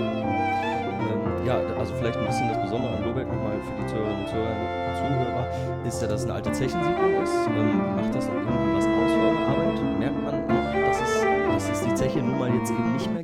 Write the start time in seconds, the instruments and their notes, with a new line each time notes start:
Already playing: grand piano A2 A3 C4
0.00 cello F4, grand piano F4, violin E5
0.11 grand piano C4
0.23 grand piano G2, cello E4, violin G5
0.38 grand piano A#3
0.50 grand piano E4
0.63 grand piano A#3, violin A5
0.72 grand piano G2, cello D4, violin G5
0.82 violin F5
0.87 grand piano G3
0.91 violin G5
0.99 cello E4, grand piano E4, violin A#4
1.12 grand piano A#3
1.26 grand piano F2, cello F4, violin C5
1.38 grand piano C4
1.50 grand piano F4, cello A4
1.64 grand piano C4
1.76 grand piano F2, cello G4
1.90 grand piano C3
2.01 grand piano F4, cello F4, violin D5
2.15 grand piano C4
2.27 grand piano A#1, cello D4, violin G5
2.41 grand piano D4
2.52 grand piano F4, violin F5
2.67 grand piano D4
2.77 grand piano A#1, violin E5
2.92 grand piano F2
3.02 grand piano F4, violin D5
3.17 grand piano D4
3.27 grand piano C2, cello E4, violin C5
3.41 grand piano C4
3.54 cello F4, grand piano F4
3.67 grand piano C4
3.79 grand piano C2, cello G4
3.92 grand piano D4
4.05 grand piano E4, violin E5
4.18 grand piano D4
4.31 grand piano F2, cello A4, violin F5
4.45 grand piano C4
4.59 grand piano F4
4.74 grand piano C4
4.87 grand piano F2
5.00 grand piano C3
5.13 grand piano F4
5.25 grand piano C4
5.39 grand piano F2
5.54 grand piano C3
5.66 grand piano F4
5.80 grand piano C4
5.93 grand piano F2
6.06 grand piano C3
6.19 grand piano F4
6.32 grand piano C4
6.45 grand piano D2, cello D4, violin D5
6.63 grand piano F4
6.71 cello F4, violin F5
6.80 grand piano D4
6.96 grand piano E4, cello G4, violin G5
7.13 grand piano D4
7.21 cello F4, violin F5
7.31 grand piano F4
7.46 grand piano A2, cello D4, violin D5
7.63 grand piano F4
7.72 cello G3, violin G4
7.79 grand piano D4
7.97 cello A3, grand piano E4, violin A4
8.11 cello C4, grand piano D4, violin C5
8.31 grand piano F4
8.36 cello D4, violin D5
8.48 grand piano C#2, cello E4, violin E5
8.64 grand piano E4
8.81 grand piano A3
8.98 grand piano A#3
9.15 grand piano A3
9.31 grand piano E4
9.48 grand piano C#2
9.65 grand piano A3
9.82 grand piano C#3
9.98 grand piano D3
10.16 grand piano A3
10.32 grand piano E4
10.49 grand piano D2, cello F4, violin F5
10.65 grand piano D4
10.73 cello G4, violin G5
10.82 grand piano A3
10.98 grand piano A#3, cello A4, violin A5
11.16 grand piano A3
11.23 cello G4, violin G5
11.32 grand piano D4
11.48 grand piano G2, cello E4, violin E5
11.60 cello D4, violin D5
11.65 grand piano E4
11.82 grand piano G3, cello E4
11.86 violin E5
11.98 grand piano A3, cello C4, violin C5
12.15 grand piano G3
12.23 cello A#3, violin A#4
12.33 grand piano E4
12.49 grand piano A2, cello A#3, violin A#4
12.67 grand piano F4
12.85 grand piano F3
13.01 grand piano G3, cello A3, violin A4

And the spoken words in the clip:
Ja. Ähm, ja, also vielleicht ein bisschen das Besondere an Lobeck nochmal für die Zuhörerinnen und Zuhörer, Zuhörer ist ja, dass es eine alte Zechensiedlung ist. Ähm, mhm. Macht das noch irgendwie was aus für eure Arbeit? Merkt man noch, dass es, dass es die Zeche nun mal jetzt eben nicht mehr